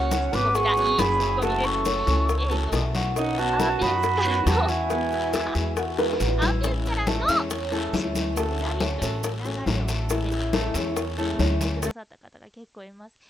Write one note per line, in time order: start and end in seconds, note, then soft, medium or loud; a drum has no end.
0.00 0.27 C#2 medium
0.00 0.11 C#3 medium
0.00 0.11 B3 medium
0.00 0.11 C#4 medium
0.00 0.36 C#4 medium
0.00 0.11 F#4 medium
0.00 0.32 F#4 medium
0.00 0.36 F#5 medium
0.11 0.32 F#3 soft
0.11 0.33 B3 medium
0.11 0.32 C#4 soft
0.11 0.32 F#4 medium
0.11 high bongo medium
0.11 high conga medium
0.11 short guiro medium
0.11 maracas medium
0.33 0.95 G#1 medium
0.33 0.54 F#3 medium
0.33 0.75 B3 medium
0.33 0.54 B3 medium
0.33 0.54 C#4 medium
0.33 0.54 F#4 medium
0.33 0.56 B4 medium
0.33 0.57 D6 loud
0.33 high conga soft
0.33 short guiro medium
0.33 maracas soft
0.55 0.99 G#4 medium
0.55 1.01 C#6 loud
0.55 muted nylon-string guitar stroke medium
0.55 high bongo medium
0.55 high conga soft
0.55 long guiro medium
0.55 maracas medium
0.77 0.97 F#3 medium
0.77 0.98 B3 medium
0.77 0.98 C#4 medium
0.77 0.98 F#4 medium
0.77 1.19 F#4 medium
0.77 high conga soft
0.77 maracas soft
0.98 2.01 F#1 medium
0.98 1.41 F#3 soft
0.98 1.42 B3 soft
0.98 1.42 C#4 medium
0.98 1.42 F#4 medium
0.98 1.42 G#4 medium
0.98 1.43 B5 loud
0.98 high bongo medium
0.98 low bongo medium
0.98 high conga medium
0.98 short guiro medium
0.98 maracas medium
1.20 1.42 E4 medium
1.20 high conga soft
1.20 short guiro medium
1.20 maracas soft
1.42 1.85 C#3 medium
1.42 1.84 E3 medium
1.42 1.84 A3 medium
1.42 1.85 A3 medium
1.42 1.85 C#4 medium
1.42 1.66 F#4 medium
1.42 1.85 F#4 medium
1.42 1.66 A5 medium
1.42 high bongo medium
1.42 high conga soft
1.42 long guiro medium
1.42 maracas medium
1.64 2.51 A4 medium
1.64 2.51 C#6 medium
1.64 high bongo soft
1.64 high conga soft
1.64 maracas soft
1.85 2.06 E3 soft
1.85 2.07 A3 soft
1.85 2.28 C#4 medium
1.85 2.06 C#4 medium
1.85 2.06 F#4 soft
1.85 high bongo medium
1.85 high conga medium
1.85 short guiro medium
1.85 maracas medium
2.07 2.69 C#2 medium
2.07 2.28 E3 medium
2.07 2.29 A3 medium
2.07 2.28 C#4 medium
2.07 2.28 F#4 medium
2.07 high bongo soft
2.07 high conga soft
2.07 short guiro medium
2.07 maracas soft
2.29 2.50 E4 medium
2.29 muted nylon-string guitar stroke medium
2.29 high bongo medium
2.29 high conga soft
2.29 long guiro medium
2.29 maracas medium
2.50 2.71 E3 medium
2.50 2.72 A3 medium
2.50 2.72 C#4 medium
2.50 2.72 F#4 medium
2.50 2.93 A4 medium
2.50 high bongo soft
2.50 high conga soft
2.50 maracas soft
2.72 3.75 B1 medium
2.72 3.15 E3 soft
2.72 3.16 A3 medium
2.72 3.16 C#4 medium
2.72 3.16 F#4 medium
2.72 high bongo medium
2.72 low bongo medium
2.72 high conga soft
2.72 short guiro medium
2.72 maracas medium
2.95 3.37 F#4 medium
2.95 high conga medium
2.95 short guiro medium
2.95 maracas soft
3.16 3.58 B2 medium
3.16 3.59 D#3 medium
3.16 3.59 C#4 medium
3.16 3.40 D#4 medium
3.16 3.59 F#4 medium
3.16 3.40 F#5 medium
3.16 high bongo medium
3.16 high conga soft
3.16 long guiro medium
3.16 maracas medium
3.38 3.80 B3 medium
3.38 3.83 F#4 medium
3.38 3.84 A5 loud
3.38 high conga soft
3.38 maracas soft
3.60 3.81 B2 medium
3.60 3.81 D#3 soft
3.60 3.81 C#4 medium
3.60 high bongo medium
3.60 high conga medium
3.60 short guiro medium
3.60 maracas medium
3.81 4.43 F#2 medium
3.81 4.03 D#3 soft
3.81 4.03 C#4 medium
3.81 4.24 D#4 medium
3.81 4.02 F#4 medium
3.81 4.47 F#4 medium
3.81 4.49 B5 loud
3.81 high conga soft
3.81 short guiro medium
3.81 maracas soft
4.03 muted nylon-string guitar stroke medium
4.03 high bongo medium
4.03 high conga soft
4.03 long guiro medium
4.03 maracas medium
4.25 4.46 D#3 medium
4.25 4.67 B3 medium
4.25 4.46 C#4 medium
4.25 4.46 F#4 medium
4.25 high conga soft
4.25 maracas soft
4.46 5.49 E2 medium
4.46 4.88 B2 soft
4.46 4.89 D#3 soft
4.46 4.90 C#4 medium
4.46 4.71 F#4 medium
4.46 4.90 F#4 medium
4.46 4.71 A5 medium
4.46 high bongo medium
4.46 low bongo medium
4.46 high conga medium
4.46 short guiro medium
4.46 maracas medium
4.68 5.99 E4 medium
4.68 4.89 F#4 medium
4.68 5.99 G#5 medium
4.68 high conga soft
4.68 short guiro medium
4.68 maracas soft
4.89 5.32 B2 medium
4.89 5.32 E3 medium
4.89 5.33 G#3 medium
4.89 5.32 B3 medium
4.89 5.33 B3 medium
4.89 5.33 F#4 medium
4.89 high bongo medium
4.89 high conga soft
4.89 long guiro medium
4.89 maracas medium
5.12 high bongo soft
5.12 high conga soft
5.12 maracas soft
5.33 5.54 E3 soft
5.33 5.55 G#3 soft
5.33 5.54 B3 medium
5.33 5.76 E4 medium
5.33 5.53 F#4 medium
5.33 high bongo medium
5.33 high conga medium
5.33 short guiro medium
5.33 maracas medium
5.55 6.16 E2 medium
5.55 5.76 E3 medium
5.55 5.76 G#3 medium
5.55 5.76 B3 medium
5.55 5.76 F#4 medium
5.55 high bongo soft
5.55 high conga soft
5.55 short guiro medium
5.55 maracas soft
5.77 5.98 F#4 medium
5.77 muted nylon-string guitar stroke medium
5.77 high bongo medium
5.77 high conga soft
5.77 long guiro medium
5.77 maracas medium
5.98 6.19 E3 medium
5.98 6.20 G#3 medium
5.98 6.20 B3 medium
5.98 6.19 F#4 medium
5.98 6.41 B4 medium
5.98 high bongo loud
5.98 high conga soft
5.98 maracas soft
6.13 high bongo medium
6.20 7.22 A1 medium
6.20 6.62 E3 soft
6.20 6.63 G#3 medium
6.20 6.63 B3 medium
6.20 6.64 F#4 medium
6.20 high conga soft
6.20 short guiro medium
6.20 maracas medium
6.28 low bongo medium
6.42 6.63 E4 medium
6.42 low bongo medium
6.42 high conga medium
6.42 short guiro medium
6.42 maracas soft
6.63 7.05 E3 medium
6.63 7.06 G#3 medium
6.63 7.07 C#4 medium
6.63 7.07 E4 medium
6.63 high bongo medium
6.63 high conga soft
6.63 long guiro medium
6.63 maracas medium
6.85 7.06 E4 medium
6.85 high conga soft
6.85 maracas soft
7.07 7.28 E3 soft
7.07 7.28 G#3 medium
7.07 7.28 A3 medium
7.07 7.28 C#4 soft
7.07 7.27 E4 medium
7.07 high bongo medium
7.07 high conga medium
7.07 short guiro medium
7.07 maracas soft
7.28 7.89 E2 medium
7.28 7.50 G#3 medium
7.28 7.71 C#4 medium
7.28 7.50 C#4 medium
7.28 7.49 E4 medium
7.28 high bongo soft
7.28 high conga soft
7.28 short guiro medium
7.28 maracas medium
7.50 muted nylon-string guitar stroke medium
7.50 high bongo medium
7.50 high conga soft
7.50 long guiro medium
7.50 maracas medium
7.71 7.93 G#3 medium
7.71 7.93 A3 medium
7.71 7.93 C#4 medium
7.71 7.92 E4 medium
7.71 high bongo soft
7.71 high conga soft
7.71 maracas soft
7.93 8.96 D2 medium
7.93 8.36 E3 soft
7.93 8.36 G#3 soft
7.93 8.36 C#4 medium
7.93 8.37 E4 medium
7.93 high bongo soft
7.93 low bongo medium
7.93 high conga medium
7.93 short guiro medium
7.93 maracas soft
8.15 high bongo soft
8.15 high conga medium
8.15 short guiro medium
8.15 maracas medium
8.37 8.79 D3 medium
8.37 8.79 A3 medium
8.37 8.80 C#4 medium
8.37 8.80 F#4 medium
8.37 high bongo medium
8.37 high conga soft
8.37 long guiro medium
8.37 maracas medium
8.58 high conga soft
8.58 maracas soft
8.80 9.01 D3 soft
8.80 9.01 A3 soft
8.80 9.01 C#4 medium
8.80 9.01 C#4 soft
8.80 9.01 F#4 medium
8.80 high bongo medium
8.80 high conga medium
8.80 short guiro medium
8.80 maracas soft
9.02 9.63 A1 medium
9.02 9.23 A3 medium
9.02 9.23 C#4 medium
9.02 9.23 F#4 medium
9.02 9.44 A4 medium
9.02 high bongo soft
9.02 high conga soft
9.02 short guiro medium
9.02 maracas medium
9.23 muted nylon-string guitar stroke medium
9.23 high bongo medium
9.23 high conga soft
9.23 long guiro medium
9.23 maracas medium
9.45 9.66 A3 medium
9.45 9.66 C#4 medium
9.45 9.66 F#4 medium
9.45 high bongo soft
9.45 high conga soft
9.45 maracas soft
9.66 10.68 A1 medium
9.66 10.09 D3 soft
9.66 10.09 A3 medium
9.66 10.09 C#4 medium
9.66 10.10 F#4 medium
9.66 high bongo soft
9.66 low bongo medium
9.66 high conga medium
9.66 short guiro medium
9.66 maracas soft
9.88 10.30 A4 medium
9.88 high bongo soft
9.88 high conga soft
9.88 short guiro medium
9.88 maracas medium
10.09 10.52 E3 medium
10.09 10.52 G#3 medium
10.09 10.53 C#4 medium
10.09 10.53 E4 medium
10.09 high bongo medium
10.09 high conga soft
10.09 long guiro medium
10.09 maracas medium
10.31 10.52 E4 medium
10.31 high conga soft
10.31 maracas soft
10.53 10.74 E3 soft
10.53 10.74 G#3 soft
10.53 10.74 A3 medium
10.53 10.74 C#4 medium
10.53 10.73 E4 medium
10.53 high bongo medium
10.53 high conga medium
10.53 short guiro medium
10.53 maracas soft
10.74 11.35 E2 medium
10.74 10.95 G#3 medium
10.74 11.17 C#4 medium
10.74 10.96 C#4 medium
10.74 10.95 E4 medium
10.74 high bongo soft
10.74 high conga soft
10.74 short guiro medium
10.74 maracas medium
10.96 muted nylon-string guitar stroke medium
10.96 high bongo medium
10.96 high conga soft
10.96 long guiro medium
10.96 maracas medium
11.18 11.39 G#3 medium
11.18 11.39 A3 medium
11.18 11.39 C#4 medium
11.18 11.39 E4 medium
11.18 high bongo soft
11.18 high conga soft
11.18 maracas soft
11.39 11.91 D2 medium
11.39 11.82 E3 medium
11.39 11.82 G#3 medium
11.39 11.81 C#4 medium
11.39 11.82 C#4 soft
11.39 11.82 E4 medium
11.39 high bongo soft
11.39 low bongo medium
11.39 high conga medium
11.39 short guiro medium
11.39 maracas soft
11.61 high bongo soft
11.61 high conga medium
11.61 short guiro medium
11.61 maracas medium
11.82 11.91 D3 medium
11.82 11.91 A3 medium
11.82 11.91 C#4 medium
11.82 11.91 F#4 medium
11.82 high bongo medium
11.82 high conga soft
11.82 long guiro medium
11.82 maracas medium